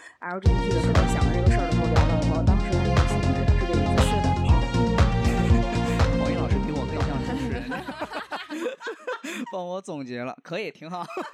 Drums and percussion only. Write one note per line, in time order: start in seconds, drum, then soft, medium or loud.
0.46 kick loud
0.46 closed hi-hat medium
0.58 closed hi-hat soft
0.71 closed hi-hat medium
0.83 closed hi-hat soft
0.96 kick loud
0.96 clap loud
0.96 closed hi-hat medium
1.09 closed hi-hat soft
1.21 kick medium
1.21 closed hi-hat loud
1.34 closed hi-hat soft
1.46 kick loud
1.46 closed hi-hat medium
1.59 closed hi-hat soft
1.72 closed hi-hat medium
1.84 closed hi-hat soft
1.97 kick loud
1.97 clap loud
1.97 closed hi-hat medium
2.09 closed hi-hat soft
2.22 closed hi-hat medium
2.35 closed hi-hat soft
2.47 kick loud
2.47 closed hi-hat medium
2.60 closed hi-hat soft
2.72 closed hi-hat loud
2.85 closed hi-hat soft
2.98 kick loud
2.98 clap loud
2.98 closed hi-hat medium
3.10 closed hi-hat soft
3.23 closed hi-hat loud
3.36 closed hi-hat soft
3.48 kick loud
3.48 closed hi-hat medium
3.61 closed hi-hat soft
3.73 closed hi-hat medium
3.86 closed hi-hat soft
3.99 kick loud
3.99 clap loud
3.99 closed hi-hat medium
4.11 closed hi-hat soft
4.24 closed hi-hat medium
4.36 closed hi-hat soft
4.49 kick loud
4.49 closed hi-hat medium
4.62 closed hi-hat soft
4.74 closed hi-hat medium
4.87 closed hi-hat soft
4.99 kick loud
4.99 clap loud
4.99 closed hi-hat medium
5.12 closed hi-hat soft
5.25 kick medium
5.25 closed hi-hat loud
5.37 closed hi-hat soft
5.50 kick loud
5.50 closed hi-hat medium
5.62 closed hi-hat soft
5.75 closed hi-hat medium
5.88 closed hi-hat soft
6.00 kick loud
6.00 clap loud
6.00 closed hi-hat medium
6.13 closed hi-hat soft
6.25 closed hi-hat medium
6.38 closed hi-hat soft
6.51 kick loud
6.51 closed hi-hat medium
6.63 closed hi-hat soft
6.76 closed hi-hat medium
6.89 closed hi-hat soft
7.01 kick loud
7.01 clap loud
7.01 closed hi-hat medium
7.14 closed hi-hat soft
7.26 closed hi-hat medium
7.39 closed hi-hat soft
7.51 kick loud
7.51 closed hi-hat medium
7.64 closed hi-hat soft
7.77 closed hi-hat medium
7.89 closed hi-hat soft
8.02 kick loud
8.02 clap loud
8.02 closed hi-hat medium
8.15 closed hi-hat soft
8.27 closed hi-hat medium
8.40 closed hi-hat soft